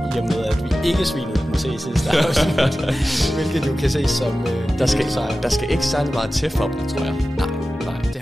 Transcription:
Already playing: tonewheel organ D3 F3 A#3 F4, grand piano F5
0.11 fingered electric bass A#1, clap, closed hi-hat
0.30 fingered electric bass G1, snare, closed hi-hat
0.52 fingered electric bass D2, kick, clap, closed hi-hat
0.70 fingered electric bass D#2, tonewheel organ D#3 G3 G4, grand piano G3 A#3 D#4 D#5, kick, snare, crash
0.94 fingered electric bass D#2, grand piano C#5, kick, snare
1.35 fingered electric bass D#2, kick, snare
1.54 fingered electric bass D#2, kick, snare
1.96 fingered electric bass D#2, kick, snare, crash
2.19 nylon-string guitar G4
2.37 fingered electric bass F2, nylon-string guitar C4 D#4 G4, grand piano D#4 F4 G4, tonewheel organ D#5 F5 G5, kick, closed hi-hat
2.43 grand piano G#3
2.60 closed hi-hat
2.79 fingered electric bass C2, cross-stick, closed hi-hat
3.02 kick, closed hi-hat
3.20 fingered electric bass D#2, grand piano G#3 D#4 F4 G4, nylon-string guitar D#4 G4 A#4, kick, cross-stick, closed hi-hat
3.43 fingered electric bass F2, closed hi-hat
3.62 fingered electric bass D#2, nylon-string guitar C4 D#4 G#4, cross-stick, closed hi-hat
3.85 fingered electric bass F2, kick, closed hi-hat
3.95 cross-stick
4.03 fingered electric bass A#1, grand piano A#2 G#3 C#4 F4 A#4, tonewheel organ G#3 C#5 A#5, nylon-string guitar C#4 F4 A#4, kick, closed hi-hat
4.26 nylon-string guitar C#4 G4, closed hi-hat
4.46 fingered electric bass F2, cross-stick, closed hi-hat
4.68 nylon-string guitar C4 D#4 F#4, kick, closed hi-hat
4.88 fingered electric bass G#1, grand piano G#2 G#3 D#4 F#4 C5, tonewheel organ G#4 D#5 F#5 C6, kick, cross-stick, closed hi-hat
5.11 fingered electric bass C2, closed hi-hat
5.29 fingered electric bass A#1, cross-stick, closed hi-hat
5.52 nylon-string guitar G#4, kick, closed hi-hat
5.63 cross-stick
5.70 fingered electric bass C#2, grand piano C3 C#3 D#4 F4 C5, nylon-string guitar C4 F4 G#4, tonewheel organ C4 F5, kick, closed hi-hat
5.77 grand piano C5
5.95 closed hi-hat
6.13 fingered electric bass G#1, cross-stick, closed hi-hat
6.36 kick, closed hi-hat
6.54 fingered electric bass C2, grand piano C4 D#4 F4 A#4, nylon-string guitar D#4 F4 A#4, kick, cross-stick, closed hi-hat
6.78 fingered electric bass C#2, closed hi-hat
6.95 fingered electric bass D#2, nylon-string guitar C4 F4 G#4, cross-stick, closed hi-hat
7.20 fingered electric bass D2, kick, closed hi-hat
7.30 cross-stick
7.38 fingered electric bass D#2, grand piano D#3 A#3 D#4 G#4 C#5, nylon-string guitar C#4 A#4, tonewheel organ A#4 G#5, kick, closed hi-hat
7.61 nylon-string guitar G4, closed hi-hat
7.80 fingered electric bass A#1, nylon-string guitar G4, cross-stick, closed hi-hat
8.03 nylon-string guitar A#3 C#4 F4, kick, closed hi-hat

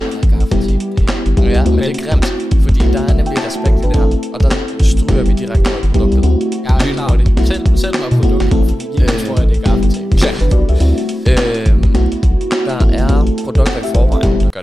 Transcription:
Already playing: fm electric piano A3 C4 E4 A4
0.11 closed hi-hat
0.23 analog synth bass A1, kick, closed hi-hat
0.40 closed hi-hat
0.51 analog synth bass E1, fm electric piano G3 B3 E4 G4, kick, snare, closed hi-hat
0.68 analog synth bass G1, closed hi-hat
0.80 closed hi-hat
0.97 analog synth bass E1, kick, closed hi-hat
1.08 snare, clap, closed hi-hat
1.26 analog synth bass G1, closed hi-hat
1.37 analog synth bass B1, fm electric piano G3 B3 E4 G4, kick, closed hi-hat
1.54 analog synth bass C2, closed hi-hat
1.65 analog synth bass D2, fm electric piano A3 C4 E4 F#4, closed hi-hat
1.83 closed hi-hat
1.94 closed hi-hat
2.12 analog synth bass C2, kick, closed hi-hat
2.23 snare, clap, closed hi-hat
2.40 closed hi-hat
2.51 analog synth bass A1, kick, closed hi-hat
2.69 kick, closed hi-hat
2.80 analog synth bass B1, fm electric piano A3 B3 E4 F#4, snare, closed hi-hat
2.97 analog synth bass B1, closed hi-hat
3.08 analog synth bass B1, fm electric piano E5, kick, closed hi-hat
3.26 fm electric piano G5, closed hi-hat
3.37 fm electric piano A5, snare, clap, closed hi-hat
3.54 fm electric piano A3 F#4, closed hi-hat
3.65 analog synth bass A1, fm electric piano A4, kick, closed hi-hat
3.83 analog synth bass G1, fm electric piano D4 B4, closed hi-hat
3.94 analog synth bass A1, fm electric piano A3 C4 E4 A4, kick, closed hi-hat
4.11 closed hi-hat
4.23 closed hi-hat
4.40 analog synth bass B1, kick, closed hi-hat
4.51 snare, clap, closed hi-hat
4.68 closed hi-hat
4.79 analog synth bass A1, kick, closed hi-hat
4.97 closed hi-hat
5.08 analog synth bass E1, fm electric piano G3 B3 E4 G4, kick, snare, closed hi-hat
5.26 analog synth bass G1, closed hi-hat
5.37 closed hi-hat
5.55 analog synth bass E1, kick, closed hi-hat
5.66 snare, clap, closed hi-hat
5.83 analog synth bass G1, closed hi-hat
5.94 analog synth bass B1, fm electric piano G3 B3 E4 G4, kick, closed hi-hat
6.12 analog synth bass C2, closed hi-hat
6.23 analog synth bass D2, fm electric piano A3 C4 E4 F#4, closed hi-hat
6.41 closed hi-hat
6.52 closed hi-hat
6.69 analog synth bass C2, kick, closed hi-hat
6.80 snare, clap, closed hi-hat
6.97 closed hi-hat
7.09 analog synth bass A1, kick, closed hi-hat
7.26 kick, closed hi-hat
7.37 analog synth bass B1, fm electric piano A3 B3 E4 F#4, snare, closed hi-hat
7.54 analog synth bass B1, closed hi-hat
7.66 analog synth bass B1, kick, closed hi-hat
7.83 closed hi-hat
7.94 snare, clap, closed hi-hat
8.11 analog synth bass B2, closed hi-hat
8.23 fm electric piano A3 B3 E4 F#4, kick, closed hi-hat
8.40 analog synth bass G1, snare, closed hi-hat
8.51 analog synth bass A1, fm electric piano A3 C4 E4 A4, kick, closed hi-hat
8.69 closed hi-hat
8.80 closed hi-hat
8.97 analog synth bass B1, kick, closed hi-hat
9.08 snare, clap, closed hi-hat
9.25 closed hi-hat
9.37 analog synth bass A1, kick, closed hi-hat
9.54 closed hi-hat
9.65 analog synth bass E1, fm electric piano G3 B3 E4 G4, kick, snare, closed hi-hat
9.83 analog synth bass G1, closed hi-hat
9.94 closed hi-hat
10.12 analog synth bass E1, kick, closed hi-hat
10.22 fm electric piano A4, snare, clap, closed hi-hat
10.40 analog synth bass G1, fm electric piano D4 B4, closed hi-hat
10.51 analog synth bass B1, fm electric piano F#4 D5, kick, closed hi-hat
10.69 analog synth bass C2, fm electric piano G4 E5, closed hi-hat
10.80 analog synth bass D2, fm electric piano A3 C4 E4 F#4, closed hi-hat
10.98 closed hi-hat
11.09 closed hi-hat
11.26 analog synth bass C2, kick, closed hi-hat
11.37 snare, clap, closed hi-hat
11.54 closed hi-hat
11.66 analog synth bass A1, kick, closed hi-hat
11.83 kick, closed hi-hat
11.94 analog synth bass B1, fm electric piano A3 B3 E4 F#4, snare, closed hi-hat
12.12 analog synth bass B1, closed hi-hat
12.23 analog synth bass B1, kick, closed hi-hat
12.41 closed hi-hat
12.52 snare, clap, closed hi-hat
12.69 closed hi-hat
12.80 analog synth bass A1, fm electric piano A3 B3 E4 F#4, kick, closed hi-hat
12.97 analog synth bass G1, closed hi-hat
13.08 analog synth bass A1, fm electric piano A3 C4 E4 G4, kick, closed hi-hat
13.16 fm electric piano A4
13.27 closed hi-hat
13.38 closed hi-hat
13.55 analog synth bass B1, kick, closed hi-hat
13.66 fm electric piano A4 F#5, snare, clap, closed hi-hat
13.83 fm electric piano G4 E5, closed hi-hat
13.95 analog synth bass A1, fm electric piano E4 C5, kick, closed hi-hat
14.12 fm electric piano C4 A4, closed hi-hat
14.23 analog synth bass E1, fm electric piano G3 B3 E4 G4, kick, snare, closed hi-hat
14.40 analog synth bass G1, closed hi-hat

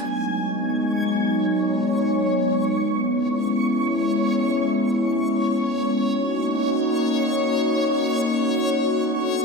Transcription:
0.05 analog synth pad F#3 G#3 B3 D#4, synth texture C#5 C#6
3.05 analog synth pad G#3 C#4 E4
6.05 analog synth pad A#3 D#4 F#4
9.05 analog synth pad B3 D4 A4

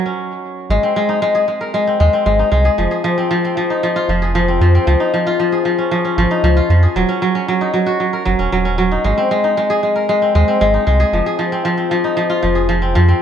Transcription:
Already playing: kora F#3 D#4 F#4 A#4
0.06 kora C#4
0.70 sub bass G#1, kora G#3
0.83 kora C4
0.96 kora G#3
1.09 kora D#4
1.22 kora G#3
1.35 kora G#4
1.48 kora G#3
1.61 kora A#4
1.74 kora G#3
1.87 kora C4
2.00 sub bass D#2, kora G#3
2.13 kora C4
2.26 sub bass G#1, kora G#3
2.39 kora D#4
2.52 sub bass C2, kora G#3
2.65 kora G#4
2.78 sub bass F1, kora F3
2.91 kora G#4
3.04 kora F3
3.18 kora C4
3.31 kora F3
3.45 kora C4
3.57 kora F3
3.70 kora D#4
3.83 kora F3
3.96 kora F4
4.09 sub bass F1, kora F3
4.22 kora G#4
4.35 kora F3
4.48 kora C4
4.61 sub bass F2, kora F3
4.75 kora C4
4.87 sub bass C#2, kora F3
5.00 kora D#4
5.14 kora F3
5.27 kora F4
5.40 kora F3
5.52 kora G#4
5.65 kora F3
5.78 kora C#4
5.91 kora F3
6.05 kora C#4
6.18 sub bass G#1, kora F3
6.31 kora D#4
6.43 sub bass C#2, kora F3
6.57 kora F4
6.70 sub bass F2, kora F3
6.83 kora G#4
6.96 sub bass D#1, kora F#3
7.09 kora C#4
7.22 kora F#3
7.35 kora C#4
7.48 kora F#3
7.61 kora D#4
7.74 kora F#3
7.86 kora F#4
8.00 kora F#3
8.13 kora A#4
8.25 sub bass F#1, kora F#3
8.39 sub bass D#1, kora C#4
8.52 sub bass D#1, kora F#3
8.65 kora C#4
8.78 kora F#3
8.92 kora D#4
9.04 sub bass G#1, kora G#3
9.18 kora C4
9.31 kora G#3
9.44 kora D#4
9.57 kora G#3
9.70 kora G#4
9.83 kora G#3
9.96 kora A#4
10.09 kora G#3
10.22 kora C4
10.35 sub bass D#2, kora G#3
10.48 kora C4
10.61 sub bass G#1, kora G#3
10.74 kora D#4
10.87 sub bass C2, kora G#3
11.00 kora G#4
11.13 sub bass F1, kora F3
11.26 kora G#4
11.39 kora F3
11.52 kora C4
11.65 kora F3
11.78 kora C4
11.91 kora F3
12.04 kora D#4
12.17 kora F3
12.30 kora F4
12.43 sub bass F1, kora F3
12.55 kora G#4
12.69 kora F3
12.82 kora C4
12.95 sub bass F2, kora F3
13.08 kora C4

